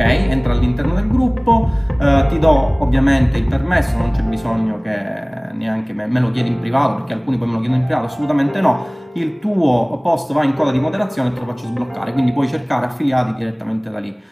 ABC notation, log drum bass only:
X:1
M:4/4
L:1/16
Q:1/4=114
K:Gdor
V:1 name="Log drum bass" clef=bass
G,,,3 G,,,3 G,,,2 B,,,3 B,,, G,,,2 B,,, B,,, | G,,,2 G,,,3 G,,,2 B,,, z G,,, C,, z2 B,,, G,,, G,,, | z16 | z16 |
z16 | z16 |]